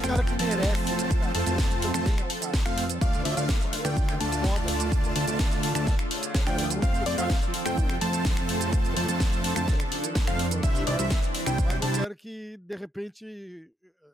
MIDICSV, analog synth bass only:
0, 0, Header, 1, 2, 480
1, 0, Start_track
1, 0, Key_signature, -1, "major"
1, 0, Tempo, 476190
1, 1118, Time_signature, 4, 2, 24, 8
1, 12141, End_track
2, 0, Start_track
2, 0, Title_t, "Analog synth bass"
2, 0, Program_c, 0, 38
2, 36, Note_on_c, 0, 41, 97
2, 373, Note_off_c, 0, 41, 0
2, 398, Note_on_c, 0, 41, 96
2, 1334, Note_off_c, 0, 41, 0
2, 1357, Note_on_c, 0, 41, 99
2, 1454, Note_off_c, 0, 41, 0
2, 1477, Note_on_c, 0, 41, 92
2, 1933, Note_off_c, 0, 41, 0
2, 1957, Note_on_c, 0, 41, 97
2, 2122, Note_off_c, 0, 41, 0
2, 2678, Note_on_c, 0, 41, 97
2, 3014, Note_off_c, 0, 41, 0
2, 3038, Note_on_c, 0, 38, 103
2, 3254, Note_off_c, 0, 38, 0
2, 3277, Note_on_c, 0, 38, 93
2, 3373, Note_off_c, 0, 38, 0
2, 3397, Note_on_c, 0, 38, 93
2, 3563, Note_off_c, 0, 38, 0
2, 3877, Note_on_c, 0, 38, 99
2, 4213, Note_off_c, 0, 38, 0
2, 4238, Note_on_c, 0, 38, 95
2, 5174, Note_off_c, 0, 38, 0
2, 5199, Note_on_c, 0, 38, 98
2, 5294, Note_off_c, 0, 38, 0
2, 5318, Note_on_c, 0, 38, 93
2, 5774, Note_off_c, 0, 38, 0
2, 5797, Note_on_c, 0, 38, 101
2, 5963, Note_off_c, 0, 38, 0
2, 6518, Note_on_c, 0, 38, 92
2, 6854, Note_off_c, 0, 38, 0
2, 6878, Note_on_c, 0, 41, 101
2, 7094, Note_off_c, 0, 41, 0
2, 7118, Note_on_c, 0, 41, 97
2, 7214, Note_off_c, 0, 41, 0
2, 7239, Note_on_c, 0, 41, 97
2, 7403, Note_off_c, 0, 41, 0
2, 7718, Note_on_c, 0, 41, 98
2, 8054, Note_off_c, 0, 41, 0
2, 8077, Note_on_c, 0, 41, 98
2, 9014, Note_off_c, 0, 41, 0
2, 9038, Note_on_c, 0, 41, 90
2, 9134, Note_off_c, 0, 41, 0
2, 9158, Note_on_c, 0, 41, 92
2, 9614, Note_off_c, 0, 41, 0
2, 9638, Note_on_c, 0, 41, 97
2, 9803, Note_off_c, 0, 41, 0
2, 10357, Note_on_c, 0, 41, 93
2, 10693, Note_off_c, 0, 41, 0
2, 10717, Note_on_c, 0, 36, 104
2, 10933, Note_off_c, 0, 36, 0
2, 10957, Note_on_c, 0, 36, 97
2, 11054, Note_off_c, 0, 36, 0
2, 11077, Note_on_c, 0, 36, 97
2, 11243, Note_off_c, 0, 36, 0
2, 11558, Note_on_c, 0, 36, 97
2, 11894, Note_off_c, 0, 36, 0
2, 11918, Note_on_c, 0, 36, 101
2, 12141, Note_off_c, 0, 36, 0
2, 12141, End_track
0, 0, End_of_file